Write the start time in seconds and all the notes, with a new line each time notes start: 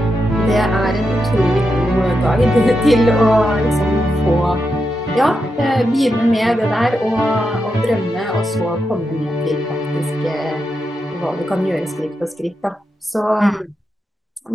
Already playing: A1 A2 G3 A3 A4 E5
0.11 E3 A3 C#4 E4
0.28 A2 A3 C#4 E4 C#5
0.47 E3 B3 E4 F#4
0.65 A3 C#4
0.82 E3 B3 E4 E5
1.00 A3 C#4 D4 B4
1.18 E3 B3 E4
1.34 B1 B2 D3 F#3 D4 F#4 D5
1.53 D3 F#3 B3 F#4 G4
1.71 D3 F#3 D4
1.87 D3 F#3 B3 F#4 C#5
2.04 D3 F#3 D4 B4 D5
2.21 D3 F#3 B3 D4 F#4 C#5
2.39 A1 A2 D3 A3 D4 F#4 D5
2.58 F#3 D4 F#4
2.75 D3 A3 D4 F#4
2.92 A3 E4 A4 E5
3.10 E3 C#4 A4
3.28 A3 E4
3.45 D2 D3 A3 D4 F#4 F#5
3.63 F#3 D4 F#4
3.82 A3 D4 F#4 A4
4.00 F#3 D4 F#4
4.18 A3 D4 F#4 D5
4.36 F#3 D4 F#4 A4
4.53 D3 D4 F#4 A4
4.70 D3 A3
4.89 F#4
5.07 D3 D4
5.24 D3 A3
5.41 D3 F#3
5.58 A#2 D4 F4 A#4
5.75 A#2 F3 A#3
5.93 F4
6.11 A#2 D4
6.27 A#2 A#3 F4
6.45 A#2 F3
6.62 A#2 D4 G4 D5
6.80 A#2 A#3
7.16 A#2 D4 A4
7.34 A#2 A#3 G4
7.53 A#2 G3
7.71 A2 E4 A4 C#5
7.91 A2 E3 C#4
8.32 A2 E4 B4
8.53 A2 C#4
8.74 A2 E3 A3
8.96 D3 F#4 A4 D5
9.04 D4
9.11 F#4
9.18 A4
9.25 D5
9.32 A5